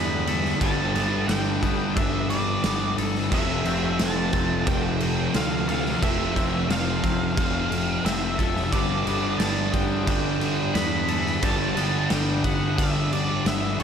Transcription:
Already playing: picked electric bass E2, overdriven electric guitar G2 D3 G3 B3 D4, distorted electric guitar G2 D3 G3, clean electric guitar G3 B3 D4, lead electric guitar B5
0.27 distorted electric guitar D3 G3, clean electric guitar A4, crash
0.45 snare
0.60 picked electric bass G1, distorted electric guitar G2 D3 G3, clean electric guitar G3, lead electric guitar A5, kick, crash
0.94 picked electric bass G1, distorted electric guitar D3 G3, clean electric guitar B3, snare, crash
1.28 picked electric bass G1, distorted electric guitar G2 D3 G3, clean electric guitar G3, lead electric guitar G5, snare, crash
1.62 picked electric bass G1, distorted electric guitar D3 G3, clean electric guitar B3, kick, crash
1.96 picked electric bass G1, distorted electric guitar G2 D3 G3, clean electric guitar D4, lead electric guitar E5, kick, crash
2.30 distorted electric guitar D3 G3, clean electric guitar G3, lead electric guitar D5, crash
2.64 picked electric bass G1, distorted electric guitar G2 D3 G3, clean electric guitar B3, snare, crash
2.98 picked electric bass G1, distorted electric guitar D3 G3, clean electric guitar A4, crash
3.15 snare
3.31 picked electric bass F1, overdriven electric guitar F2 C3 F3 A3 C4, distorted electric guitar F2 C3 F3, lead electric guitar E5, kick, crash
3.65 picked electric bass F1, distorted electric guitar C3 F3, clean electric guitar C4, crash
3.99 picked electric bass F1, distorted electric guitar F2 C3 F3, lead electric guitar A5, snare, crash
4.33 picked electric bass F1, distorted electric guitar C3 F3, clean electric guitar C4, kick, crash
4.67 picked electric bass F1, distorted electric guitar F2 C3 F3, lead electric guitar G5, kick, crash
5.00 distorted electric guitar C3 F3, crash
5.34 picked electric bass D2, distorted electric guitar F2 C3 F3, clean electric guitar C4, lead electric guitar F5, snare, crash
5.68 distorted electric guitar C3 F3, clean electric guitar A4, lead electric guitar F5, crash
5.86 snare
6.02 picked electric bass F1, distorted electric guitar F2 C3 F3, lead electric guitar E5, kick, crash
6.35 picked electric bass F1, distorted electric guitar C3 F3, clean electric guitar C4, kick, snare, crash
6.69 picked electric bass F1, distorted electric guitar F2 C3 F3, lead electric guitar F5, snare, crash
7.03 picked electric bass F1, distorted electric guitar C3 F3, clean electric guitar C4, kick, crash
7.37 picked electric bass F1, distorted electric guitar F2 C3 F3, kick, crash
7.71 distorted electric guitar C3 F3, crash
8.05 picked electric bass F1, distorted electric guitar F2 C3 F3, clean electric guitar C4, lead electric guitar E5, snare, crash
8.38 picked electric bass F1, distorted electric guitar C3 F3, clean electric guitar A4, kick, crash
8.56 snare
8.72 picked electric bass G1, overdriven electric guitar G2 D3 G3 B3 D4, distorted electric guitar G2 D3 G3, clean electric guitar G3, lead electric guitar D5, kick, crash
9.06 picked electric bass G1, distorted electric guitar D3 G3, clean electric guitar B3, crash
9.39 picked electric bass G1, distorted electric guitar G2 D3, clean electric guitar G3, lead electric guitar A5, snare, crash
9.43 distorted electric guitar G3
9.73 picked electric bass G1, distorted electric guitar D3 G3, clean electric guitar B3, lead electric guitar G5, kick, crash
10.06 picked electric bass G1, distorted electric guitar G2 D3 G3, clean electric guitar D4, kick, crash
10.40 distorted electric guitar D3 G3, clean electric guitar G3, crash
10.74 picked electric bass E2, distorted electric guitar G2 D3 G3, clean electric guitar B3, lead electric guitar B5, snare, crash
11.08 distorted electric guitar D3 G3, clean electric guitar A4, crash
11.26 snare
11.42 picked electric bass G1, distorted electric guitar G2 D3 G3, clean electric guitar G3, lead electric guitar A5, kick, crash
11.76 picked electric bass G1, distorted electric guitar D3 G3, clean electric guitar B3, snare, crash
12.10 picked electric bass G1, distorted electric guitar G2 D3 G3, clean electric guitar G3, lead electric guitar G5, snare, crash
12.44 picked electric bass G1, distorted electric guitar D3 G3, clean electric guitar B3, lead electric guitar F#5, kick, crash
12.77 picked electric bass G1, distorted electric guitar G2 D3 G3, clean electric guitar D4, lead electric guitar E5, kick, crash
13.12 distorted electric guitar D3 G3, clean electric guitar G3, lead electric guitar D5, crash
13.45 picked electric bass G1, distorted electric guitar G2 D3 G3, clean electric guitar B3, lead electric guitar E5, snare, crash
13.79 picked electric bass G1, distorted electric guitar G3, lead electric guitar C#5, crash

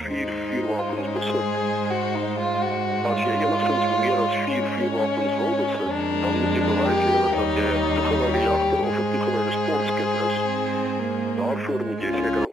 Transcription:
0.09 cello G#2, viola G#3, violin D#4 C5
0.78 violin F4
0.89 violin D#4
0.98 violin C#4
1.07 violin D#4
1.16 violin G#4
1.90 violin F#4
2.15 violin D#4
2.38 violin F4
2.62 violin F#4
3.09 violin F4 C#5
4.51 violin C#4
5.90 cello F2, viola G#3, violin D4 A#4
6.61 violin A#4
6.86 violin G4
7.33 cello D#2, viola G3, violin D#4 C#5
8.34 violin G4
8.87 cello G#2, viola G#3, violin G#4 C5
10.45 viola C4
11.00 viola A#3
11.53 viola G#3
12.02 cello C#2, violin C#4 G#5, viola F4

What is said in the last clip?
4 vuurwapens besit. As jy enigstens meer as 4 vuurwapens wil besit, dan moet jy bewys lewer dat jy 'n toegewyde jagter of 'n toegewyde sportskut is. Daarvoor moet jy sekere